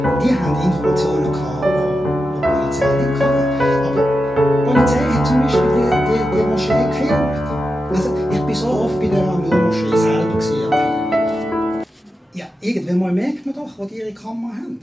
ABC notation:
X:1
M:6/8
L:1/8
Q:3/8=50
K:D
V:1 name="Grand piano"
B2 A2 d2 | e c c B A A | B2 A f2 e | d4 z2 |
B A2 f e2 |]
V:2 name="Grand piano" clef=bass
D,, D, F, D, F, D, | C,, C, C C, C C, | D,, D, F, D, F, D, | D,, D, F, D, F, D, |
A,, E, A, D2 E |]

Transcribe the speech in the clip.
die haben Informationen gehabt, die, die die Polizei nicht hatte. Aber die Polizei hat zum Beispiel die, die, die Moschee gefilmt. Also ich bin so oft bei der Amur-Moschee selber gewesen, am Filmen. ja, irgendwann mal merkt man doch, wo die ihre Kamera haben.